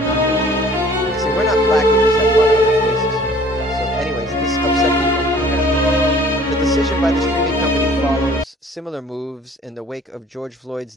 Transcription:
<<
  \new Staff \with { instrumentName = "Violin section" } { \time 12/8 \key bes \minor \tempo 4. = 57 ees''4 f''16 ges''16 a''1 r8 | f''4. ees''4. des''4 f''8 ees''8. c''16 des''16 ees''16 | }
  \new Staff \with { instrumentName = "Violin section" } { \time 12/8 \key bes \minor a'4. c''4. f''8 ees''8 des''8 c''8 f''8 ees''8 | des''8 bes'8 aes'8 bes'8 c''8 bes'2.~ bes'8 | }
  \new Staff \with { instrumentName = "Viola section" } { \time 12/8 \key bes \minor ees'4 f'16 ges'16 a'1 r8 | f'4. ees'4. des'4 f'8 ees'8. c'16 des'16 ees'16 | }
  \new Staff \with { instrumentName = "Cello section" } { \clef bass \time 12/8 \key bes \minor c4. c4. c4. c4. | des4. des4. des4. des4. | }
  \new Staff \with { instrumentName = "Double bass section" } { \clef bass \time 12/8 \key bes \minor c,4. c,4. c,4. c,4. | des,4. des,4. des,4. des,4. | }
>>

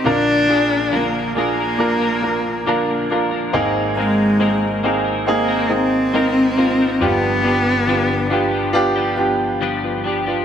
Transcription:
<<
  \new Staff \with { instrumentName = "Grand piano" } { \time 4/4 \key aes \lydian \tempo 4 = 69 <bes d' f' bes'>8 <bes d' f' aes'>8 <bes d' f' bes'>8 <bes d' f' aes'>8 <bes d' f' bes'>8 <bes d' f' bes'>8 <bes d' f' bes'>8 <bes d' f' bes'>8 | <bes c' ees' aes'>8 <bes c' ees' bes'>8 <bes c' ees' aes'>8 <bes c' ees' aes'>8 <bes c' ees' aes'>8 <bes c' ees' aes'>8 <bes c' ees' bes'>8 <bes c' ees' f'>8 | <b d' f' g'>8 <b d' f' g'>8 <b d' f' g'>8 <b d' f' g'>8 <b d' f' g'>8 <b d' f' g'>8 r16 <f' b'>16 <d' g'>16 <b f'>16 | }
  \new Staff \with { instrumentName = "Grand piano" } { \clef bass \time 4/4 \key aes \lydian <bes,, bes,>1 | <aes,, aes,>1 | <g,, g,>1 | }
  \new Staff \with { instrumentName = "Clean electric guitar" } { \time 4/4 \key aes \lydian <bes, d f bes d' bes'>8 <f bes d' bes'>8 <bes, d f bes d' bes'>8 <f bes d' bes'>16 <f bes d' bes'>8 <f bes d' bes'>8. <bes, d f bes d' bes'>8 <f bes d' bes'>16 <f bes d' bes'>16 | <aes c' ees' bes'>8 <aes c' ees' bes'>8 <aes c' ees' bes'>8 <aes c' ees' bes'>16 <c' ees' bes'>8 <c' ees' bes'>8. <aes c' ees' bes'>8 <aes c' ees' bes'>16 <c' ees' bes'>16 | <g, d f b d' g'>8 <f b d' g'>8 <g, d f b d' g'>8 <f b d' g'>16 <f b d' g'>8 <f b d' g'>8. <g, d f b d' g'>8 <f b d' g'>16 <f b d' g'>16 | }
  \new Staff \with { instrumentName = "Cello" } { \time 4/4 \key aes \lydian d'4 bes8 bes2 r8 | r8 aes4 r8 bes8 c'4. | b2 r2 | }
>>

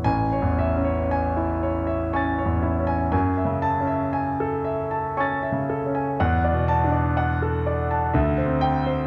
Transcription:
<<
  \new Staff \with { instrumentName = "Grand piano" } { \time 3/4 \key a \major \tempo 4 = 59 << { gis''8 r4. <cis''' a'''>4 | r8 a''8 r4 <cis''' a'''>4 | r8 a''8 r4. g''8 | } \\ { r16 cis''16 e''16 cis''16 gis''16 e'16 cis''16 e''16 gis''16 cis''16 e'16 gis''16 | gis''16 e''8 e''16 gis''16 a'16 e''16 a''16 gis''16 e''16 a'16 gis''16 | fis''16 d''8 d''16 fis''16 a'16 d''16 a''16 e''16 c''8 c''16 | } >> }
  \new Staff \with { instrumentName = "Grand piano" } { \clef bass \time 3/4 \key a \major \tuplet 3/2 { a,,8 e,8 cis'8 } r4 \tuplet 3/2 { cis'8 e,8 cis'8 } | \tuplet 3/2 { fis,8 cis8 cis'8 } r4 \tuplet 3/2 { cis'8 cis8 cis'8 } | \tuplet 3/2 { e,8 b,8 d'8 } r4 \tuplet 3/2 { d,8 c'4 } | }
>>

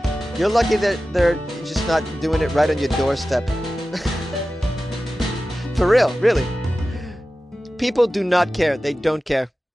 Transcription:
<<
  \new Staff \with { instrumentName = "Five-string banjo" } { \time 4/4 \key d \major \tempo 4 = 104 fis''4 fis''2 r4 | b''4 g''4 e''4 r8 d''8~ | d''2. r4 | r1 | }
  \new Staff \with { instrumentName = "Ukulele" } { \time 4/4 \key d \major d''8 b'8 a'8 fis'8 a'8 b'8 a'8 fis'8 | e''8 c''8 b'8 g'8 a'8 b'8 a'8 g'8 | d''8 b'8 a'8 fis'8 a'8 b'8 a'8 fis'8 | r1 | }
  \new Staff \with { instrumentName = "Steel-string acoustic guitar" } { \time 4/4 \key d \major <d a d' fis' d''>8 <a d' fis' d''>8 <d a d' fis' d''>8 <a d' fis' d''>16 <d' fis' d''>8 <d' fis' d''>8 <d' fis' d''>16 <d a d' fis' d''>8 <a d' fis' d''>16 <d' fis' d''>16 | <e g e' g' b'>8 <g e' g' b'>8 <e g e' g' b'>8 <g e' g' b'>16 <e' g' b'>8 <e' g' b'>8 <e' g' b'>16 <e g e' g' b'>8 <g e' g' b'>16 <e' g' b'>16 | <b, fis b d' fis' b'>8 <b d' fis' b'>8 <b, fis b d' fis' b'>8 <b d' fis' b'>16 <b d' fis' b'>8 <b d' fis' b'>8 <b d' fis' b'>16 <b, fis b d' fis' b'>8 <b d' fis' b'>16 <b d' fis' b'>16 | r1 | }
  \new Staff \with { instrumentName = "Steel-string acoustic guitar" } { \time 4/4 \key d \major << { r1 | r1 | r1 | r4 a4 d'8 g'8 d'8 fis'8 | } \\ { r1 | r1 | r1 | d,4. d4 a,4. | } >> }
  \new Staff \with { instrumentName = "Fingered electric bass" } { \clef bass \time 4/4 \key d \major d,4 d,8 d,8 d4 d,4 | e,4 e,8 e,8 e4 e,4 | b,,4 b,,8 b,,8 b,4 b,,4 | r1 | }
  \new DrumStaff \with { instrumentName = "Drums" } \drummode { \time 4/4 <bd sn>16 sn16 sn16 sn16 <bd sn>16 sn16 sn8 <bd sn>8 sn8 <bd sn>16 sn16 sn8 | <bd sn>16 sn16 sn16 sn16 <bd sn>16 sn16 sn8 <bd sn>16 sn16 sn8 <bd sn>16 sn16 sn8 | <bd sn>16 sn16 sn16 sn16 <bd sn>16 sn16 sn8 <bd sn>8 sn8 <bd sn>8 toml16 tomfh16 | r4 r4 r4 r4 | }
>>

